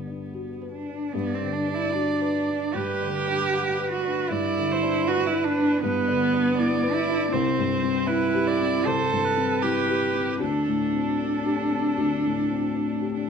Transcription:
0.00 1.10 G2 soft
0.00 1.16 D3 soft
0.00 0.69 B3 soft
0.00 0.07 D4 soft
0.00 0.29 G4 soft
0.00 0.62 B4 soft
0.00 1.15 F#5 soft
0.07 0.50 D4 soft
0.34 0.76 F#4 soft
0.62 1.04 B4 soft
0.72 1.15 D4 medium
0.89 1.14 D4 soft
1.13 2.72 G2 medium
1.13 1.36 B3 medium
1.13 2.77 D5 medium
1.34 1.54 C4 medium
1.41 1.83 D3 soft
1.52 1.76 D4 medium
1.68 2.10 D4 soft
1.74 1.94 E4 medium
1.93 2.75 D4 medium
1.93 2.37 F#4 soft
2.21 2.65 B4 soft
2.48 2.91 D4 soft
2.73 4.27 G2 soft
2.73 3.90 G4 medium
2.73 3.14 B4 medium
3.02 3.43 D3 soft
3.14 4.33 B4 soft
3.27 3.69 D4 soft
3.54 3.95 F#5 soft
3.79 4.20 B4 soft
3.91 4.31 F#4 medium
4.04 4.30 D4 soft
4.29 5.79 G2 medium
4.29 5.09 E4 loud
4.29 4.73 D5 medium
4.57 4.98 D3 soft
4.71 5.10 C5 medium
4.83 5.23 D4 medium
5.07 5.48 E4 soft
5.07 5.28 F#4 loud
5.07 5.83 B4 medium
5.27 5.46 E4 medium
5.33 5.73 B4 medium
5.44 5.83 D4 medium
5.58 5.98 D4 medium
5.81 7.29 G2 medium
5.81 6.95 B3 loud
5.81 6.57 B4 medium
6.08 6.48 D3 medium
6.33 6.73 D4 medium
6.58 6.98 E4 medium
6.58 7.34 D5 medium
6.83 7.22 B4 medium
6.94 7.31 E4 loud
7.08 7.33 D4 medium
7.32 8.82 C2 medium
7.32 8.08 C4 medium
7.32 8.09 C5 medium
7.58 7.98 G2 medium
7.83 8.23 C4 medium
8.06 8.87 E4 medium
8.06 8.50 E4 soft
8.06 8.48 B4 medium
8.34 8.76 G4 medium
8.47 8.88 D5 medium
8.61 9.02 C4 soft
8.86 10.36 C2 medium
8.86 9.64 A4 loud
8.86 9.26 C5 medium
9.11 9.52 G2 soft
9.25 10.43 B4 medium
9.37 9.77 C4 medium
9.62 10.03 E4 soft
9.62 10.39 G4 medium
9.88 10.29 G4 medium
10.14 10.40 C4 soft
10.40 11.94 D2 soft
10.40 13.11 D4 medium
10.40 13.29 A4 soft
10.66 11.08 A2 soft
10.92 11.34 C4 soft
11.19 11.61 D4 soft
11.45 11.87 G4 soft
11.71 12.13 C4 soft
11.97 13.29 D2 soft
12.24 12.65 A2 soft
12.50 12.92 C4 soft
12.75 13.17 D4 soft
13.01 13.29 G4 soft
13.14 13.29 D4 medium

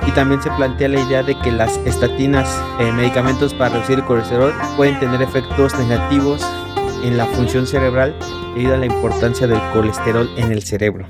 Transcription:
0.00 1.71 F2 medium
0.00 0.06 C3 medium
0.00 0.61 F3 medium
0.00 0.68 A#3 medium
0.00 0.25 F4 soft
0.00 tabla tin loud
0.00 tabla ge medium
0.06 2.29 C3 medium
0.49 0.71 F4 soft
0.49 tabla na medium
0.49 tabla ge medium
0.61 1.17 F3 medium
0.72 tabla ge medium
0.96 1.19 F4 medium
0.96 tabla na medium
1.17 2.86 F3 medium
1.17 1.41 F4 soft
1.41 1.64 F4 soft
1.41 tabla na medium
1.41 tabla ge medium
1.64 1.90 G4 medium
1.64 tabla te medium
1.72 4.01 F2 medium
1.72 tabla ge medium
1.86 2.31 F4 medium
1.86 tabla tin medium
1.86 tabla ge medium
2.09 tabla na medium
2.22 tabla ke medium
2.29 4.54 C3 medium
2.33 2.82 C4 medium
2.33 tabla na medium
2.33 tabla ge medium
2.56 2.78 F4 soft
2.56 tabla ge medium
2.80 3.03 A#3 medium
2.80 tabla na medium
2.86 3.44 F3 medium
3.04 3.26 C4 medium
3.25 3.62 D4 medium
3.25 tabla na medium
3.25 tabla ge medium
3.44 5.10 F3 medium
3.44 tabla ge medium
3.63 3.70 D4 medium
3.69 4.40 C4 medium
3.69 tabla tin medium
3.92 tabla na medium
4.02 6.21 F2 medium
4.16 4.38 F4 soft
4.16 tabla te medium
4.27 tabla te medium
4.39 4.63 A#3 medium
4.39 tabla ke medium
4.49 tabla te medium
4.54 6.76 C3 medium
4.60 4.85 D4 medium
4.60 tabla na medium
4.85 5.26 C4 medium
5.06 5.27 F4 soft
5.06 tabla na medium
5.10 5.67 F3 medium
5.28 5.50 F4 soft
5.28 tabla ke medium
5.50 5.74 A#3 medium
5.50 tabla tin medium
5.50 tabla ge medium
5.67 7.30 F3 medium
5.73 5.97 D4 medium
5.73 tabla na medium
5.86 tabla ke medium
5.95 6.19 C4 medium
5.95 tabla na medium
5.95 tabla ge medium
6.19 8.41 F2 medium
6.19 6.40 D4 medium
6.19 tabla ge medium
6.40 6.64 F4 medium
6.40 tabla na medium
6.65 6.85 F4 soft
6.76 8.95 C3 medium
6.76 6.87 G4 medium
6.87 7.09 F4 medium
6.87 tabla te medium
6.99 tabla te medium
7.09 7.31 F4 soft
7.09 tabla ke medium
7.21 7.31 G4 medium
7.21 tabla te medium
7.30 7.86 F3 medium
7.30 7.53 D4 medium
7.30 tabla tin loud
7.30 tabla ge medium
7.54 7.74 F4 soft
7.76 7.97 F4 soft
7.76 tabla na medium
7.76 tabla ge medium
7.86 9.48 F3 medium
7.99 tabla ge medium
8.21 8.89 F4 medium
8.21 tabla te medium
8.32 tabla te medium
8.42 10.52 F2 medium
8.42 tabla ke medium
8.53 tabla te medium
8.65 tabla na medium
8.65 tabla ge medium
8.87 9.11 G4 medium
8.87 tabla te medium
8.95 10.52 C3 medium
8.95 tabla ge soft
9.08 9.29 F4 medium
9.08 tabla tin medium
9.08 tabla ge medium
9.31 9.52 F4 soft
9.48 10.03 F3 medium
9.52 9.98 C4 medium
9.52 tabla na medium
9.52 tabla ge medium
9.75 tabla ge medium
9.97 10.19 A#3 medium
9.97 tabla na medium
10.03 10.52 F3 medium
10.18 10.39 F4 soft
10.41 10.52 A#4 medium
10.41 tabla tin medium
10.41 tabla ge medium

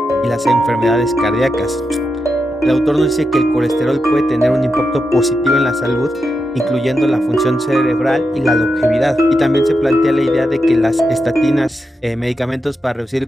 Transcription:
0.00 0.46 C#4 medium
0.00 0.45 G#4 medium
0.00 0.41 C6 medium
0.10 0.45 C#5 medium
0.45 1.16 D4 medium
0.45 1.21 A#5 medium
0.82 2.25 F4 medium
1.17 1.89 D4 medium
1.17 2.21 D6 medium
1.54 2.61 A#4 medium
1.90 2.61 D4 medium
2.26 2.61 D5 medium
2.62 3.33 D#4 medium
2.98 4.41 F#4 medium
3.33 4.04 D#4 medium
3.33 4.06 D#6 medium
3.70 4.77 A#4 medium
4.04 4.76 D#4 medium
4.04 4.72 D6 medium
4.41 4.77 D#5 medium
4.74 5.48 D4 medium
4.74 5.49 D6 medium
5.12 6.59 F4 medium
5.46 6.22 D4 medium
5.46 6.54 F6 medium
5.85 6.97 A#4 medium
6.23 6.97 D4 medium
6.60 6.97 D5 medium
6.97 7.71 D#4 medium
7.34 8.81 F#4 medium
7.34 7.74 D6 medium
7.72 8.44 D#4 medium
7.72 8.43 D#6 medium
8.09 9.19 B4 medium
8.45 9.18 D#4 medium
8.45 9.15 F#6 medium
8.83 9.19 D#5 medium
9.18 9.89 E4 medium
9.18 9.91 E6 medium
9.54 10.98 G#4 medium
9.90 10.62 E4 medium
9.90 10.95 E6 medium
10.27 11.34 B4 medium
10.63 11.34 E4 medium
10.99 11.35 E5 medium
11.36 11.68 D#4 medium

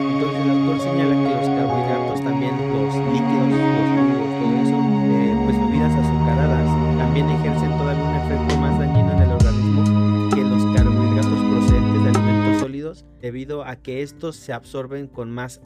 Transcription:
0.00 0.77 C#3 medium
0.00 0.35 C#4 medium
0.00 1.25 G#4 soft
0.00 5.71 G#4 medium
0.00 2.12 D#5 medium
0.00 2.11 F5 medium
0.00 2.12 C#6 medium
0.35 2.11 C#4 soft
0.79 1.66 C#3 medium
0.79 1.22 C#5 medium
1.25 2.12 G#4 soft
1.25 1.46 F5 medium
1.47 1.68 F#5 medium
1.70 2.12 B2 medium
1.70 2.12 G#5 medium
2.15 5.26 C#3 medium
2.15 3.04 C#4 medium
2.15 5.72 C#5 medium
2.15 5.72 F#5 medium
2.15 9.37 A#5 medium
2.59 3.48 G#4 soft
3.05 3.53 A#3 medium
3.05 3.94 C#4 soft
3.50 3.96 D#4 medium
3.50 4.83 G#4 soft
3.95 5.71 C#4 soft
3.95 4.16 C#4 medium
4.42 4.88 A#3 medium
4.85 5.33 G#3 medium
4.85 5.72 G#4 soft
5.30 5.72 C#2 medium
5.30 6.67 A#3 medium
5.75 7.99 D#2 medium
5.75 6.19 D#3 medium
5.75 9.37 F#4 medium
5.75 9.37 D#5 medium
5.75 9.37 F#5 medium
6.20 6.65 D#3 soft
6.66 7.10 D#3 soft
7.12 7.55 D#3 soft
7.56 8.47 D#3 soft
8.03 8.91 D#2 medium
8.48 9.38 D#3 soft
8.48 8.91 F#5 soft
8.48 snare soft
8.72 high tom soft
8.94 9.38 F#2 medium
8.94 9.37 D#5 soft
8.94 mid tom medium
9.18 floor tom medium
9.40 10.73 G#2 medium
9.40 9.85 G#3 medium
9.40 12.64 G#4 medium
9.40 12.64 D#5 medium
9.40 12.64 B5 medium
9.40 12.64 D#6 medium
9.40 kick medium
9.40 closed hi-hat medium
9.40 crash medium
9.63 10.07 D#4 soft
9.86 10.30 G#3 soft
9.86 closed hi-hat medium
10.08 10.53 D#4 soft
10.31 10.76 G#3 soft
10.31 10.75 G#3 medium
10.31 cross-stick medium
10.31 closed hi-hat medium
10.55 10.99 D#4 soft
10.77 11.64 G#2 medium
10.77 11.21 G#3 soft
10.77 11.25 A#3 medium
10.77 kick medium
10.77 closed hi-hat soft
11.00 11.45 D#4 soft
11.22 11.67 G#3 medium
11.22 12.16 B3 medium
11.22 closed hi-hat medium
11.46 11.90 D#4 soft
11.68 12.64 G#2 medium
11.68 12.13 G#3 soft
11.68 kick medium
11.68 closed hi-hat soft
11.91 12.36 D#4 soft
12.14 12.58 G#3 soft
12.14 12.62 D#4 medium
12.14 cross-stick medium
12.14 closed hi-hat medium
12.37 12.64 D#4 soft
12.59 12.64 G#3 soft
12.59 12.64 C#4 medium
12.59 closed hi-hat medium

